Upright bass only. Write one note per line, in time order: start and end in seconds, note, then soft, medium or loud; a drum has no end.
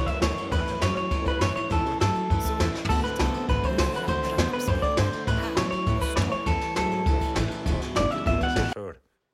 0.21 0.36 D2 loud
0.37 muted upright bass stroke medium
0.52 0.66 E2 loud
0.67 muted upright bass stroke medium
0.82 0.95 F#2 loud
0.96 muted upright bass stroke medium
1.11 1.25 G2 medium
1.26 muted upright bass stroke soft
1.41 1.55 F#2 loud
1.56 muted upright bass stroke medium
1.71 1.85 E2 medium
2.01 2.15 G2 loud
2.30 2.44 F#2 medium
2.60 2.74 E2 medium
2.89 3.04 D2 medium
3.05 muted upright bass stroke medium
3.19 3.33 C2 loud
3.34 muted upright bass stroke medium
3.49 3.63 A1 medium
3.78 3.92 C#2 medium
3.93 muted upright bass stroke medium
4.08 4.21 D2 loud
4.22 muted upright bass stroke medium
4.37 4.52 E2 loud
4.68 4.82 F#2 medium
4.82 muted upright bass stroke medium
4.98 5.12 G2 loud
5.13 muted upright bass stroke medium
5.27 5.41 A2 medium
5.42 muted upright bass stroke medium
5.57 5.71 B2 loud
5.72 muted upright bass stroke medium
5.87 6.01 A2 medium
6.17 6.32 F#2 loud
6.33 muted upright bass stroke medium
6.46 6.61 E2 medium
6.62 muted upright bass stroke medium
6.77 6.91 D2 loud
6.92 muted upright bass stroke soft
7.06 7.20 C#2 medium
7.21 muted upright bass stroke medium
7.35 7.49 A1 medium
7.66 7.79 E1 medium
7.96 8.10 F#1 loud
8.11 muted upright bass stroke medium
8.25 8.40 G#1 loud
8.41 muted upright bass stroke medium
8.55 8.70 A1 loud